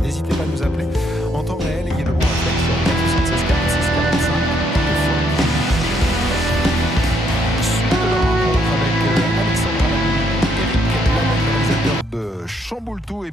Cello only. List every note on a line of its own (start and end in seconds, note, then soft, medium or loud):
2.86 3.45 E4 loud
3.49 4.71 D4 loud
4.75 5.34 D4 loud
5.37 5.96 B3 medium
5.99 6.32 B3 medium
6.31 6.95 D4 loud
7.91 8.57 F#4 loud
8.56 9.80 E4 loud
9.81 10.39 E4 loud
10.45 11.02 C4 medium
11.08 11.36 C4 loud
11.39 11.97 E4 loud